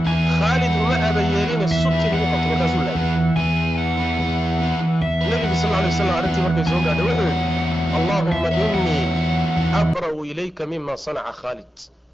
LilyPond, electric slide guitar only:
\new Staff \with { instrumentName = "Electric slide guitar" } { \time 4/4 \key e \major \tempo 4 = 73 gis''8 fis''4. e''8 fis''4. | gis''8 fis''4. e''8 fis''4. | gis''8 fis''4. e''8 fis''4. | }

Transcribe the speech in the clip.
khaalid uma abayeeline sutidu u qabtay markaasuu laayay. Nabigu sal lay waslam arrintii markay soo gaadhay wuxuu yidhi allaahumma inii abra'u ilayka mima sanaca khaalid.